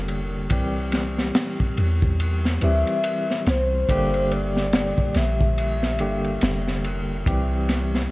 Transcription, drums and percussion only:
0.08 ride medium
0.50 kick loud
0.50 ride medium
0.92 snare soft
0.92 ride medium
1.18 snare soft
1.35 snare loud
1.35 ride medium
1.60 kick medium
1.77 ride medium
2.02 kick medium
2.20 ride medium
2.45 snare soft
2.61 ride medium
2.87 ride soft
3.04 ride medium
3.31 snare soft
3.46 snare loud
3.46 ride medium
3.89 kick medium
3.89 ride medium
4.14 ride soft
4.31 ride medium
4.57 snare soft
4.73 snare loud
4.73 ride medium
4.98 kick loud
5.14 snare soft
5.14 ride medium
5.41 kick loud
5.58 ride medium
5.83 snare soft
5.99 ride medium
6.24 ride soft
6.41 snare loud
6.41 ride medium
6.68 snare soft
6.84 ride medium
7.26 kick loud
7.26 ride medium
7.69 snare soft
7.69 ride medium
7.95 snare soft

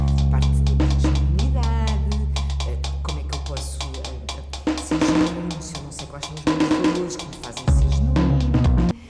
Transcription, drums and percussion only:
0.08 closed hi-hat soft
0.18 closed hi-hat medium
0.42 closed hi-hat medium
0.67 closed hi-hat medium
0.80 snare soft
0.90 closed hi-hat medium
1.04 snare soft
1.15 closed hi-hat medium
1.39 closed hi-hat medium
1.63 closed hi-hat medium
1.87 closed hi-hat medium
2.12 closed hi-hat medium
2.36 closed hi-hat medium
2.50 closed hi-hat soft
2.60 closed hi-hat medium
2.84 closed hi-hat medium
3.09 closed hi-hat medium
3.33 closed hi-hat medium
3.46 closed hi-hat soft
3.57 closed hi-hat medium
3.81 closed hi-hat medium
3.94 closed hi-hat soft
4.05 closed hi-hat medium
4.29 closed hi-hat medium
4.53 closed hi-hat medium
4.67 snare soft
4.78 closed hi-hat medium
4.91 snare soft
5.01 snare medium
5.01 closed hi-hat medium
5.08 snare medium
5.08 closed hi-hat medium
5.15 snare medium
5.15 closed hi-hat medium
5.21 snare medium
5.21 closed hi-hat medium
5.26 closed hi-hat medium
5.51 closed hi-hat medium
5.75 closed hi-hat medium
5.99 closed hi-hat medium
6.23 closed hi-hat medium
6.37 closed hi-hat soft
6.47 snare medium
6.47 closed hi-hat medium
6.60 snare medium
6.60 closed hi-hat medium
6.71 snare medium
6.71 closed hi-hat medium
6.84 snare loud
6.84 closed hi-hat medium
6.95 closed hi-hat medium
7.19 closed hi-hat medium
7.33 closed hi-hat soft
7.43 closed hi-hat medium
7.57 closed hi-hat medium
7.68 kick loud
7.68 closed hi-hat medium
7.82 closed hi-hat soft
7.92 closed hi-hat medium
8.16 snare loud
8.16 closed hi-hat medium
8.40 closed hi-hat medium
8.54 snare soft
8.64 kick loud
8.64 closed hi-hat medium
8.78 snare soft

